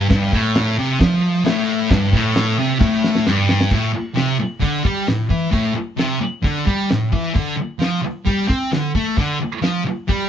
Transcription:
0.09 distorted electric guitar G2, kick, snare, crash
0.32 distorted electric guitar A2, kick
0.55 snare, crash
0.79 distorted electric guitar C3
1.00 distorted electric guitar F3, kick, snare, crash
1.45 distorted electric guitar A2, snare, crash
1.90 distorted electric guitar G2, kick, snare, crash
2.13 distorted electric guitar A2, kick
2.35 snare, crash
2.59 distorted electric guitar C3
2.80 distorted electric guitar A2, kick, snare
3.04 snare
3.15 snare
3.27 distorted electric guitar G2, snare
3.49 snare
3.61 snare
3.71 distorted electric guitar A2, kick, crash
3.93 muted distorted electric guitar stroke
4.15 distorted electric guitar C3, snare, open hi-hat
4.39 muted distorted electric guitar stroke
4.60 distorted electric guitar D3, kick, open hi-hat
4.84 distorted electric guitar G3, kick
5.07 distorted electric guitar A2, snare, open hi-hat
5.30 distorted electric guitar E3, kick
5.51 distorted electric guitar A2, kick, open hi-hat
5.75 muted distorted electric guitar stroke
5.98 distorted electric guitar C3, snare, open hi-hat
6.21 muted distorted electric guitar stroke
6.43 distorted electric guitar D3, kick, open hi-hat
6.65 distorted electric guitar G3, kick
6.90 distorted electric guitar A2, snare, open hi-hat
7.12 distorted electric guitar E3, kick
7.34 distorted electric guitar D3, kick, open hi-hat
7.57 muted distorted electric guitar stroke
7.80 distorted electric guitar F3, snare, open hi-hat
8.03 muted distorted electric guitar stroke
8.26 distorted electric guitar G3, kick, open hi-hat
8.48 distorted electric guitar C4, kick
8.72 distorted electric guitar D3, snare, open hi-hat
8.95 distorted electric guitar A3, kick
9.17 distorted electric guitar D3, kick, open hi-hat
9.41 muted distorted electric guitar stroke
9.62 distorted electric guitar F3, snare, open hi-hat
9.85 muted distorted electric guitar stroke
10.08 distorted electric guitar G3, kick, open hi-hat

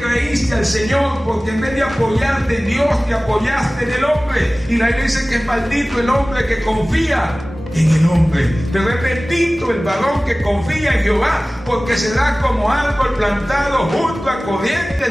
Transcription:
Already playing: 808-style bass C#2, ambient pad F3 C#4 D#4 C5
0.16 808-style bass C#2, kick
0.40 808-style bass C#2, kick, closed hi-hat
0.65 closed hi-hat
0.90 808-style bass D#2, ambient pad F#3 F4 C#5, closed hi-hat
1.16 closed hi-hat
1.29 cross-stick
1.40 closed hi-hat
1.65 cross-stick, open hi-hat
1.91 clap, closed hi-hat
2.15 808-style bass D#2, kick
2.40 808-style bass D#2, kick, closed hi-hat
2.65 cross-stick, closed hi-hat
2.90 808-style bass A#1, ambient pad A#3 C#4 G#4 C5, kick, closed hi-hat
3.16 closed hi-hat
3.29 cross-stick
3.40 closed hi-hat
3.66 cross-stick
3.91 clap, closed hi-hat
4.15 808-style bass A#1, kick
4.40 808-style bass A#1, kick, closed hi-hat
4.65 closed hi-hat
4.90 808-style bass F#1, ambient pad G#3 D#4 F#4 A#4, closed hi-hat
5.16 closed hi-hat
5.29 cross-stick
5.40 closed hi-hat
5.65 cross-stick, open hi-hat
5.90 clap, closed hi-hat
6.15 808-style bass F#1, kick
6.40 808-style bass F#1, kick, closed hi-hat
6.65 cross-stick, closed hi-hat
6.90 808-style bass C#2, ambient pad F3 C#4 D#4 C5, kick, closed hi-hat
7.16 closed hi-hat
7.29 cross-stick
7.40 closed hi-hat
7.66 cross-stick
7.90 clap, closed hi-hat
8.15 808-style bass C#2, kick
8.40 808-style bass C#2, kick, closed hi-hat
8.65 closed hi-hat
8.90 808-style bass D#2, ambient pad F#3 F4 C#5, closed hi-hat
9.16 closed hi-hat
9.29 cross-stick
9.40 closed hi-hat
9.65 cross-stick, open hi-hat
9.90 clap, closed hi-hat
10.15 808-style bass D#2, kick
10.40 808-style bass D#2, kick, closed hi-hat
10.65 cross-stick, closed hi-hat
10.90 808-style bass A#1, ambient pad A#3 C#4 G#4 C5, kick, closed hi-hat
11.15 closed hi-hat
11.29 cross-stick
11.40 closed hi-hat
11.66 cross-stick
11.90 clap, closed hi-hat
12.15 808-style bass A#1, kick
12.40 808-style bass A#1, kick, closed hi-hat
12.65 closed hi-hat
12.90 808-style bass F#1, ambient pad G#3 D#4 F#4 A#4, closed hi-hat
13.15 closed hi-hat
13.29 cross-stick
13.40 closed hi-hat
13.65 cross-stick, open hi-hat
13.90 clap, closed hi-hat
14.40 closed hi-hat
14.65 cross-stick, closed hi-hat
14.90 808-style bass C#2, ambient pad D#3 C#4 D#4 F4, clean electric guitar C#5, kick, closed hi-hat, crash

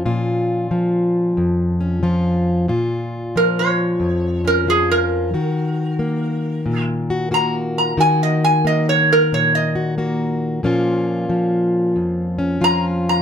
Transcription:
Already playing: steel-string acoustic guitar F3 C#4
0.06 steel-string acoustic guitar A#2 F4
0.71 steel-string acoustic guitar F3
1.37 steel-string acoustic guitar F2
1.80 steel-string acoustic guitar C#4
2.03 steel-string acoustic guitar F3 F4
2.68 steel-string acoustic guitar A#2 F4
3.36 steel-string acoustic guitar F3, resonator guitar played with a steel bar A#4
3.59 resonator guitar played with a steel bar C#5
4.00 steel-string acoustic guitar F2
4.45 steel-string acoustic guitar C#4, resonator guitar played with a steel bar A#4
4.67 steel-string acoustic guitar F3 F4, resonator guitar played with a steel bar G#4
4.91 resonator guitar played with a steel bar A#4
5.34 steel-string acoustic guitar D#3 F#4
5.99 steel-string acoustic guitar A#3
6.66 steel-string acoustic guitar A#2
7.10 steel-string acoustic guitar F#4
7.31 steel-string acoustic guitar A#3 F#4, resonator guitar played with a steel bar A#5
7.78 resonator guitar played with a steel bar A#5
7.97 steel-string acoustic guitar D#3 F#4, resonator guitar played with a steel bar G#5
8.23 resonator guitar played with a steel bar D#5
8.44 resonator guitar played with a steel bar G#5
8.65 steel-string acoustic guitar A#3, resonator guitar played with a steel bar D#5
8.89 resonator guitar played with a steel bar C#5
9.13 resonator guitar played with a steel bar A#4
9.32 steel-string acoustic guitar A#2, resonator guitar played with a steel bar C#5
9.55 resonator guitar played with a steel bar D#5
9.75 steel-string acoustic guitar F#4
9.98 steel-string acoustic guitar A#3 F#4
10.63 steel-string acoustic guitar A#2 F3 A#3 C#4 F4
11.29 steel-string acoustic guitar F3
11.96 steel-string acoustic guitar F2
12.39 steel-string acoustic guitar C#4
12.61 steel-string acoustic guitar F3 F4, resonator guitar played with a steel bar A#5
13.09 resonator guitar played with a steel bar A#5

